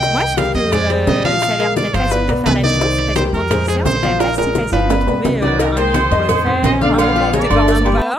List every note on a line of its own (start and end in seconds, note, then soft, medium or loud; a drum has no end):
0.00 0.49 C2 medium
0.00 0.31 D#3 medium
0.00 0.32 D#4 medium
0.00 0.32 D#5 medium
0.00 0.39 G5 loud
0.00 high bongo medium
0.00 high conga soft
0.00 maracas medium
0.20 high conga soft
0.20 high timbale medium
0.20 maracas soft
0.37 0.66 G3 medium
0.37 0.66 G4 medium
0.37 0.67 A#4 medium
0.37 0.55 F5 medium
0.37 high bongo medium
0.37 high conga medium
0.37 high timbale loud
0.37 low timbale medium
0.37 maracas medium
0.54 1.03 F2 loud
0.54 0.74 D#5 medium
0.54 high bongo soft
0.54 high conga soft
0.54 maracas soft
0.72 0.87 G#3 medium
0.72 0.87 G#4 medium
0.72 0.87 C5 medium
0.72 0.90 D5 loud
0.72 high bongo medium
0.72 high conga soft
0.72 low conga medium
0.72 high timbale medium
0.72 maracas medium
0.90 1.19 G#3 medium
0.90 1.19 G#4 medium
0.90 1.19 C5 medium
0.90 high bongo soft
0.90 high conga soft
0.90 high timbale medium
0.90 maracas soft
1.07 1.88 A#1 medium
1.07 1.24 D#5 medium
1.07 high bongo soft
1.07 low bongo medium
1.07 high conga medium
1.07 low timbale medium
1.07 maracas medium
1.25 1.53 F3 medium
1.25 1.53 F4 medium
1.25 1.73 F5 loud
1.25 1.54 F5 medium
1.25 high bongo soft
1.25 high conga medium
1.25 high timbale medium
1.25 maracas soft
1.42 high bongo medium
1.42 high conga soft
1.42 high timbale medium
1.42 maracas medium
1.59 1.88 G#3 medium
1.59 1.88 G#4 medium
1.59 1.88 A#4 medium
1.59 high conga soft
1.59 high timbale medium
1.59 maracas soft
1.76 1.96 D5 medium
1.76 high bongo medium
1.76 high conga medium
1.76 low timbale medium
1.76 maracas medium
1.94 2.26 G1 medium
1.94 2.08 F3 medium
1.94 2.09 F4 medium
1.94 2.13 C5 medium
1.94 2.09 F5 medium
1.94 high bongo soft
1.94 high conga soft
1.94 high timbale medium
1.94 maracas soft
2.11 2.26 B3 medium
2.11 2.29 B4 medium
2.11 2.26 B4 medium
2.11 2.26 D5 medium
2.11 high bongo medium
2.11 high conga soft
2.11 maracas medium
2.28 2.45 B1 medium
2.28 2.58 B3 medium
2.28 2.58 B4 medium
2.28 2.58 D5 medium
2.28 high bongo soft
2.28 high conga soft
2.28 high timbale medium
2.28 maracas soft
2.46 3.27 C2 medium
2.46 2.54 B4 loud
2.46 high bongo soft
2.46 low bongo medium
2.46 high conga loud
2.46 high timbale medium
2.46 low timbale medium
2.46 maracas medium
2.63 2.78 D#3 medium
2.63 2.78 D#4 medium
2.63 3.12 D5 loud
2.63 2.78 D#5 medium
2.63 high bongo soft
2.63 high conga medium
2.63 maracas soft
2.81 3.10 D#3 medium
2.81 3.10 D#4 medium
2.81 3.10 C5 medium
2.81 high bongo medium
2.81 high conga soft
2.81 maracas medium
2.98 high conga soft
2.98 high timbale medium
2.98 maracas soft
3.16 3.44 G3 medium
3.16 3.45 G4 medium
3.16 3.45 A#4 medium
3.16 3.24 C5 medium
3.16 high bongo medium
3.16 high conga loud
3.16 high timbale loud
3.16 low timbale medium
3.16 maracas medium
3.33 3.82 F2 loud
3.33 3.66 A#4 medium
3.33 high bongo soft
3.33 high conga soft
3.33 maracas soft
3.50 3.65 G#3 medium
3.50 3.65 G#4 medium
3.50 3.65 C5 medium
3.50 high bongo medium
3.50 high conga soft
3.50 low conga medium
3.50 high timbale medium
3.50 maracas medium
3.67 3.96 G#3 medium
3.67 3.96 G#4 medium
3.67 3.76 G#4 medium
3.67 3.97 C5 medium
3.67 high bongo soft
3.67 high conga soft
3.67 high timbale medium
3.67 maracas soft
3.85 4.66 A#1 medium
3.85 4.22 C5 medium
3.85 high bongo soft
3.85 low bongo medium
3.85 high conga medium
3.85 low timbale medium
3.85 maracas medium
4.03 4.31 F3 medium
4.03 4.32 F4 medium
4.03 4.32 F5 medium
4.03 high bongo soft
4.03 high conga medium
4.03 high timbale medium
4.03 maracas soft
4.20 4.37 A#4 medium
4.20 high bongo medium
4.20 high conga soft
4.20 high timbale medium
4.20 maracas medium
4.38 4.66 G#3 medium
4.38 4.67 G#4 medium
4.38 4.70 A#4 medium
4.38 4.67 A#4 medium
4.38 high conga soft
4.38 high timbale medium
4.38 maracas soft
4.55 high bongo medium
4.55 high conga medium
4.55 maracas medium
4.72 5.05 G1 loud
4.72 4.87 F3 medium
4.72 4.87 F4 medium
4.72 5.21 B4 medium
4.72 4.87 F5 medium
4.72 high bongo soft
4.72 high conga soft
4.72 high timbale medium
4.72 maracas soft
4.90 5.04 B3 medium
4.90 5.04 B4 medium
4.90 5.04 D5 medium
4.90 high bongo medium
4.90 high conga soft
4.90 low timbale loud
4.90 maracas medium
5.07 5.23 B1 medium
5.07 5.36 B3 medium
5.07 5.36 B4 medium
5.07 5.36 D5 medium
5.07 high bongo soft
5.07 high conga soft
5.07 low timbale medium
5.07 maracas soft
5.24 6.06 C2 medium
5.24 high bongo soft
5.24 low bongo medium
5.24 high conga medium
5.24 low timbale medium
5.24 maracas medium
5.42 5.56 D#3 medium
5.42 5.56 D#4 medium
5.42 5.59 B4 medium
5.42 5.58 D5 loud
5.42 5.57 D#5 medium
5.42 high bongo soft
5.42 high conga medium
5.42 low timbale medium
5.42 maracas soft
5.59 5.74 D#3 medium
5.59 5.74 D#4 medium
5.59 5.68 G4 medium
5.59 5.67 A#4 medium
5.59 5.74 D#5 medium
5.59 cowbell loud
5.59 high conga soft
5.59 low agogo medium
5.59 maracas medium
5.77 6.05 A#3 medium
5.77 6.26 G#4 medium
5.77 6.06 A#4 medium
5.77 6.26 C5 loud
5.77 6.06 G5 medium
5.77 cowbell medium
5.77 high conga soft
5.77 low agogo medium
5.77 maracas medium
5.94 cowbell medium
5.94 high conga medium
5.94 low timbale medium
5.94 low agogo loud
5.94 maracas medium
6.11 6.60 F2 loud
6.11 6.40 D#3 medium
6.11 6.40 D#4 loud
6.11 6.41 D#5 loud
6.11 cowbell medium
6.11 high conga soft
6.11 maracas soft
6.29 6.62 G#4 medium
6.29 6.61 C5 medium
6.29 cowbell loud
6.29 high conga soft
6.29 low conga medium
6.29 low agogo loud
6.29 maracas medium
6.46 6.75 C4 medium
6.46 6.75 C5 medium
6.46 6.75 C6 medium
6.46 high conga soft
6.46 low conga medium
6.63 7.45 A#1 medium
6.63 6.72 C5 medium
6.63 6.72 D#5 loud
6.63 cowbell medium
6.63 high conga medium
6.63 low timbale loud
6.63 low agogo medium
6.63 maracas medium
6.81 7.09 D3 medium
6.81 7.10 D4 medium
6.81 7.10 D5 medium
6.81 6.90 D5 medium
6.81 6.89 F5 loud
6.81 high conga medium
6.81 maracas soft
6.98 7.31 D5 medium
6.98 7.31 F5 loud
6.98 cowbell loud
6.98 high conga soft
6.98 low agogo loud
6.98 maracas medium
7.16 7.30 F3 medium
7.16 7.30 F4 medium
7.16 7.30 F5 medium
7.16 high conga soft
7.16 low agogo medium
7.33 7.47 G#3 medium
7.33 7.48 G#4 medium
7.33 7.66 A#4 medium
7.33 7.99 D5 loud
7.33 7.48 G#5 medium
7.33 cowbell medium
7.33 high conga loud
7.33 low timbale medium
7.33 maracas medium
7.50 7.99 G1 loud
7.50 7.79 D3 medium
7.50 7.79 D4 medium
7.50 7.79 D5 medium
7.50 cowbell medium
7.50 high conga soft
7.50 low agogo loud
7.50 maracas soft
7.68 cowbell loud
7.68 high conga soft
7.68 maracas medium
7.85 8.02 G3 medium
7.85 8.02 G4 medium
7.85 8.02 G5 medium
7.85 cowbell medium
7.85 high conga soft
7.85 low agogo medium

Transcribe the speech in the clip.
Moi, je trouve que euh, ça a l'air d'être facile de faire la chose parce que quand t'es lycéen, c'est quand même pas si facile de trouver euh, un lieu pour le faire. Un euh, moment où tes parents un sont moment pas où là.